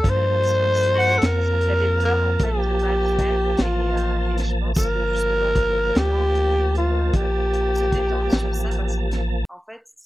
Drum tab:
HH |xxxxxxxxxxxx|xxxxxxxxxxxx|
SD |---o-----o-o|---o-----o-o|
BD |o-----o-o---|o-o---o-o---|